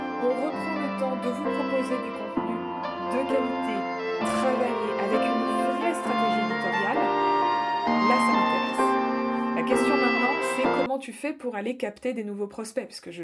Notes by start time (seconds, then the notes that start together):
Already playing: F2 C4 D4 A4 C5 G5
0.30 F5
0.52 G2 C4 E5
0.76 D5
0.99 E4 C5
1.23 D5
1.45 C4 A#4 C5 E5
1.90 D5
2.14 C5
2.36 F2 F4
2.83 D5
3.06 C5
3.29 C4 A4 C5 F5
3.76 A4
3.99 E5
4.20 A2 F4 D5
4.43 C5
4.66 G4 A#4
4.89 C5
5.11 C4 F4 C5 D5
5.57 C5
5.81 A4
6.04 D2 F4 F5
6.51 A#4
6.73 A5
6.96 D4 F4 G4 F5 A#5
7.42 F4
7.86 D#2 D#4 C6
8.33 C4 A5
8.78 C4 G4 C5 G5
9.70 E2 C4 G4 A#4 E5
10.17 E4
10.41 C5
10.63 F2 D4 F4 A#4 F5